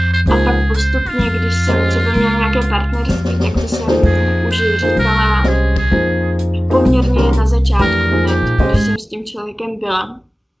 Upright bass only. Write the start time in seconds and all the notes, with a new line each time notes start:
Already playing: F2
0.26 C#2
1.05 muted upright bass stroke
1.19 F2
2.15 C#2
3.09 F2
3.55 D#2
4.03 F2
4.97 C2
5.92 F2
6.85 C2
7.79 F2
8.42 A#2
8.58 C3
8.73 G#2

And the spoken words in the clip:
A pak postupně, když jsem třeba měla nějaké partnerství, tak to jsem už říkala poměrně na začátku hned, když jsem s tím člověkem byla